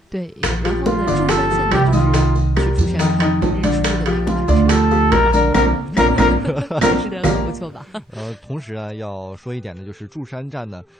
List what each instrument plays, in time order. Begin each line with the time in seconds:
0.43 upright bass A#1, high bongo, high conga, high timbale, claves, maracas
0.64 upright piano F3 F4 G4, high bongo, high conga, high timbale, maracas
0.86 trumpet F4, high bongo, high conga, low timbale, maracas
1.07 upright bass G1, upright piano D3 D4 D5, high bongo, high conga, maracas
1.29 upright piano F3 F4 G4, trumpet A4, high bongo, high conga, high timbale, claves, maracas
1.50 upright piano F3 F4 G4, high bongo, high conga, maracas
1.71 upright bass C2, trumpet G4, high bongo, low bongo, high conga, high timbale, low timbale, claves, maracas
1.86 trumpet E4
1.92 upright piano D#3 D#4 D#5, trumpet F4, high conga, maracas
2.14 upright piano D#3 D#4 D#5, high bongo, high conga, high timbale, maracas
2.35 high bongo, high conga, maracas
2.56 upright piano G3 G4 A#4, high bongo, high conga, high timbale, low timbale, claves, maracas
2.78 upright bass F2, high bongo, high conga, maracas
2.99 upright piano D#3 D#4 D#5, high bongo, high conga, high timbale, maracas
3.20 upright piano D#3 D#4 D#5, high bongo, high conga, high timbale, claves, maracas
3.42 upright bass A#1, high bongo, low bongo, high conga, low timbale, maracas
3.63 upright piano D3 D4 D5, high conga, high timbale, maracas
3.84 high bongo, high conga, high timbale, claves, maracas
4.06 upright piano F3 F4 G4, high bongo, high conga, high timbale, maracas
4.27 trumpet F4, high bongo, high conga, low timbale, maracas
4.48 upright bass D2, upright piano D3 D4 D5, high bongo, high conga, maracas
4.69 upright piano F3 F4 G4, trumpet A4, high bongo, high conga, high timbale, claves, maracas
4.91 upright piano F3 F4 G4, high bongo, high conga, maracas
5.11 upright bass A#1, trumpet A#4, high bongo, low bongo, high conga, high timbale, low timbale, claves, maracas
5.33 upright piano D3 D4 D5, trumpet A#4, high conga, maracas
5.54 upright bass A#1, upright piano A#3 D4 F4, trumpet A#4, low bongo, high conga, high timbale, claves, maracas
5.97 upright bass A#1, upright piano A#3 D4 F4, trumpet A#4, low bongo, high conga, high timbale, claves, maracas
6.18 upright bass A#1, upright piano A#3 D4 F4, trumpet A#4, low bongo, high conga, high timbale, claves, maracas
6.81 upright bass A#1, upright piano A#3 D4 F4, trumpet A#4, low bongo, high conga, high timbale, claves, maracas
7.23 upright bass A#1, upright piano A#3 F4 G4 A#4 D5 F5, low bongo, low conga, low timbale, claves, maracas